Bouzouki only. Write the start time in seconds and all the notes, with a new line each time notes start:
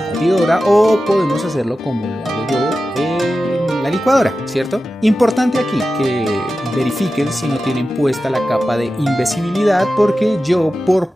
Already playing: G5
0.14 D5
0.38 D#5
0.61 C5
0.84 A#4
1.06 C5
1.30 D5
2.26 D#5
2.49 F5
2.72 D#5
2.96 D5
3.20 C5
3.68 A#4
3.93 A4
5.55 D5
5.80 D#5
6.03 D5
6.26 D#5
6.49 D5
6.58 D5
6.66 D5
6.73 D5
6.81 D5
6.89 D5
6.98 D5
7.05 D5
7.12 D5
7.20 D5
7.26 D5
7.34 D5
7.42 D5
7.49 D5
7.56 D5
7.63 D5
7.70 D5
8.13 A#4
8.35 C5
8.61 D5
9.06 F5
9.31 D#5
9.55 D5
9.79 C5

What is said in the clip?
una batidora o podemos hacerlo como lo hago yo en la licuadora, ¿cierto? Importante aquí que verifiquen si no tienen puesta la capa de invisibilidad porque yo por